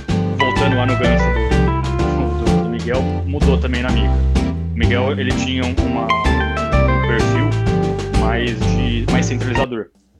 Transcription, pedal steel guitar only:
0.40 B5
0.56 A5
0.72 G5
0.88 E5
1.04 D5
1.20 B4
1.36 A4
1.51 G4
1.68 E4
1.83 F4
6.10 C6
6.26 A5
6.40 G5
6.57 E5
6.73 D5
6.88 C5
7.04 A4
7.20 G4
7.35 E4
7.51 G4
9.55 A#5

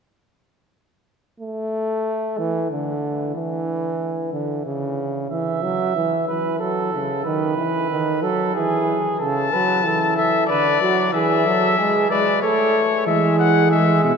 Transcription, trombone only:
1.40 A3
2.38 E3
2.70 D3
3.36 E3
4.34 D3
4.67 C#3
5.31 E3
5.64 F#3
5.96 E3
6.29 E3
6.61 F#3
6.94 C#3
7.26 D#3
7.58 E3
7.91 D#3
8.23 F#3
8.56 E3
9.21 C#3
9.53 F#3
9.85 E3
10.49 D3
10.81 F#3
11.13 E3
11.46 F#3
11.79 G#3
12.10 G#3
12.43 A3
13.08 G#3
13.73 G#3

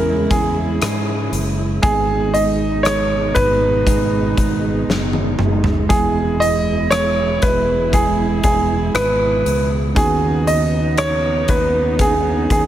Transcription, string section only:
Already playing: C#3 G#3 E4
1.84 B2 G#3 D#4
5.90 B2 E4
9.96 C#3 B3 D#4

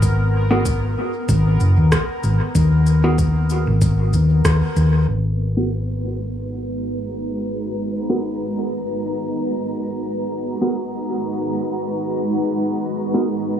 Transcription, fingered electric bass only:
Already playing: G#1
1.29 G#1
1.60 F#1
1.77 D#2
2.23 G#1
2.55 D#2
3.67 G#1
4.13 D#2
4.45 D#2
4.76 D#2
5.08 G#1

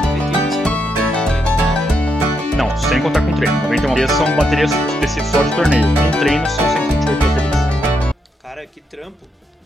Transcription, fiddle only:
0.02 D5
0.18 F#4
0.33 B4
0.50 D5
0.64 E5
0.97 C#5
1.13 A4
1.27 C#5
1.44 C#5
1.59 A4
1.77 B4
1.89 A4
2.38 F#4
3.78 D4
3.88 F#4
3.97 A4
4.07 D5
4.25 B4
4.39 A4
4.71 A4
4.88 E4
5.02 F#4
5.19 G4
5.32 A4
5.50 B4
5.63 A4
5.83 B4
5.96 A4
6.13 B4
6.27 A4
6.45 B4
6.60 D5
6.76 C#5
6.89 D5
7.06 B4
7.19 A4
7.37 G4
7.52 A4
7.70 G4
7.83 F#4
7.99 E4

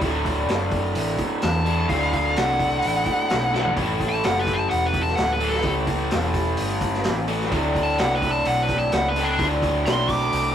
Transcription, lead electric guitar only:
1.43 A5
1.89 F5
2.14 F5
2.37 F#5
4.09 A5
4.25 F#5
4.39 B4
4.54 A5
4.70 F#5
4.86 B4
5.01 A5
5.15 F#5
5.33 B4
5.49 A4
7.83 A5
7.99 F#5
8.15 B4
8.31 A5
8.47 F#5
8.63 B4
8.78 A5
8.93 F#5
9.08 B4
9.23 D4
9.86 C6
10.10 D6

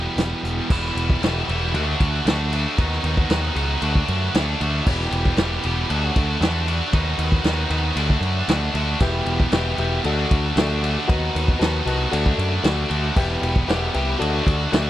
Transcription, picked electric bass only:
0.16 E1
0.43 E1
0.70 E1
0.95 E1
1.22 E1
1.49 E1
1.74 D2
2.00 D2
2.25 D2
2.78 D#2
3.04 D#2
3.30 D#2
3.55 C#2
3.82 D2
4.09 F#2
4.34 D2
4.61 D2
4.86 E1
5.11 E1
5.37 E1
5.65 E1
5.90 D2
6.16 D2
6.41 E2
6.93 D#2
7.18 D#2
7.44 D#2
7.70 D#2
7.96 D2
8.20 F#2
8.48 D2
8.74 D2
9.00 E1
9.25 E1
9.52 E1
9.78 E1
10.04 D2
10.31 D2
10.56 D2
11.09 D#2
11.35 D#2
11.60 D#2
11.86 C2
12.13 D2
12.38 F#2
12.64 D2
12.90 D2
13.16 E1
13.42 E1
13.68 E1
13.95 C2
14.21 D2
14.46 D2
14.73 D2

